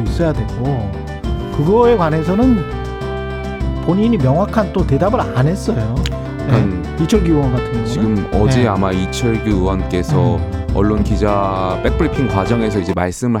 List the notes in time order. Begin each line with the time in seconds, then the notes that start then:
Already playing: F4
0.06 G1 D3 G3 B3 D4, pandeiro, maracas, surdo
0.21 G4 B4 D5, pandeiro, maracas
0.34 D4 G4 B4 D5, pandeiro, maracas, surdo
0.48 G3 B3 D4 G4 B4 D5, pandeiro, maracas
0.65 D2 G2 G3 B3 D4 G4 B4 D5, pandeiro, maracas, surdo
0.80 pandeiro, maracas
0.93 G3 B3 D4 G4 B4 D5, pandeiro
1.07 D4 G4 B4 D5, pandeiro, maracas
1.24 D2 D3 F4, pandeiro, maracas, surdo
1.39 B1 G3 B3 D4 G4 B4 D5, pandeiro, maracas
1.52 A1 D4 G4 B4 D5, pandeiro, maracas
1.66 G1 G4 B4 D5, pandeiro, maracas
1.83 G1 G3 B3 D4 G4 A4 B4 G5, pandeiro, maracas, surdo
1.98 pandeiro, maracas
2.11 D4 A4 B4 G5, pandeiro, maracas
2.25 B3 D4 A4 B4 G5, pandeiro, maracas
2.41 B1 D3, pandeiro, maracas, surdo
2.57 B3 D4 A4 B4 G5, pandeiro, maracas
2.70 D4 G4 A4 B4 G5, pandeiro, maracas, surdo
2.84 A4 B4 G5, pandeiro, maracas
3.01 C2 C3 G3 C4 E4 G4 C5 E5, pandeiro, maracas, surdo
3.17 pandeiro, maracas
3.29 E4 G4 C5 E5, pandeiro
3.43 G3 C4 E4 G4 C5 E5, pandeiro, maracas
3.60 G2 C3 E4, pandeiro, maracas, surdo
3.75 G4 C5 E5, pandeiro, maracas
3.88 G3 C4 E4 G4 C5 E5, pandeiro
4.02 C2 G4 C5 E5, pandeiro, maracas
4.18 D2 D3 F3 A3 C4 E4 F4 A4 D5 E5, pandeiro, maracas, surdo
4.35 pandeiro, maracas
4.47 F3 A3 E4 F4 A4 D5 E5, pandeiro
4.61 F4 A4 D5 E5, pandeiro, maracas
4.78 G2 A2 F3 A3 D4 E4, pandeiro, maracas, surdo
4.93 A4 D5 E5, pandeiro, maracas
5.07 F4 A4 D5 E5, pandeiro, maracas, surdo
5.21 G3 A#3 C4 E4 A4 D5 E5, pandeiro, maracas
5.37 C2 C3 E4 A#4 C5 E5, pandeiro, maracas, surdo
5.53 pandeiro, maracas
5.66 G3 A#3 E4 A#4 C5 E5, pandeiro, maracas
5.80 E4 A#4 C5 E5, pandeiro, maracas
5.96 G2 C3 G3 A#3 E4, pandeiro, maracas, surdo
6.12 A#4 C5 E5, pandeiro, maracas
6.24 D4 E4 A#4 C5 E5, pandeiro
6.38 A1 A3 C4 F#4 A#4 C5 E5, pandeiro, maracas
6.55 D2 D3 D4 A4 C5 F#5, pandeiro, maracas, surdo
6.71 pandeiro, maracas
6.84 A3 C4 D4 F#4 A4 C5 F#5, pandeiro, maracas
6.97 D4 A4 C5 F#5, pandeiro, maracas
7.14 A1 A2 A3 C4 F#4, pandeiro, maracas, surdo
7.30 A4 C5 F#5, pandeiro, maracas
7.42 D4 G4 A4 C5 F#5, pandeiro, maracas, surdo
7.56 B3 D4 A4 C5 F#5, pandeiro, maracas
7.73 G1 G3 D4 A4 B4 G5, pandeiro, maracas, surdo
7.89 pandeiro, maracas
8.02 B3 D4 A4 B4 G5, pandeiro
8.16 D4 G4 A4 B4 G5, pandeiro, maracas
8.32 G2 D3 B3 D4 A4, pandeiro, maracas, surdo
8.48 E4 A4 B4 G5, pandeiro, maracas
8.61 D4 F4 A4 B4 G5, pandeiro
8.75 B1 G3 D4 E4 A4 B4 G5, pandeiro, maracas
8.91 C2 C3 D4 G4 C5 E5, pandeiro, maracas, surdo
9.08 pandeiro, maracas
9.20 G3 D4 E4 G4 C5 E5, pandeiro, maracas
9.34 D4 G4 C5 E5, pandeiro, maracas
9.51 C2 G3 C4, pandeiro, maracas, surdo
9.66 G3 D4 E4 G4 C5 E5, pandeiro, maracas
9.78 C4 D4 G4 C5 E5, pandeiro, surdo
9.93 G4 C5 E5, pandeiro, maracas
10.09 G2 C3 G3 D4 E4 G4 C5 E5, pandeiro, tamborim, maracas, surdo
10.25 surdo, pandeiro, maracas
10.38 D4 G4 C5 E5, surdo, pandeiro
10.52 D4 G4 C5 E5, surdo, pandeiro, maracas
10.69 C3 G3 D4 E4, surdo, pandeiro, maracas
10.84 G4 C5 E5, pandeiro, maracas
10.97 D4 G4 C5 E5, pandeiro, surdo
11.11 B1 C4 G4 B4 C5 E5, pandeiro, maracas, surdo
11.27 A1 A3 E4 G4 C5 E5 A5, pandeiro, maracas, surdo
11.43 C4 G4 B4 C5 E5 A5, pandeiro, maracas
11.56 F4, muted cavaquinho stroke, pandeiro, tamborim
11.70 C4 G4 B4 C5 E5 A5, pandeiro, maracas
11.87 E2 E3 A4, pandeiro, maracas, surdo
12.02 C5 E5 A5, pandeiro, tamborim, maracas
12.15 A1 C4 G4 B4, muted cavaquinho stroke, pandeiro, maracas
12.29 C5 E5 A5, pandeiro, tamborim, maracas
12.45 A1 A3 G4 C5 E5 A5, pandeiro, tamborim, maracas, surdo
12.61 C4 G4 B4 C5 E5 A5, pandeiro, maracas
12.74 E4 G4 C5 E5 A5, pandeiro
12.88 C4 G4 B4 E5 A5, pandeiro, maracas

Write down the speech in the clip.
있어야 되고, 그거에 관해서는 본인이 명확한 또 대답을 안 했어요. 예. 그러니까 이철기 의원 같은 경우는. 지금 어제 예. 아마 이철규 의원께서 음. 언론 기자 백브리핑 과정에서 이제 말씀을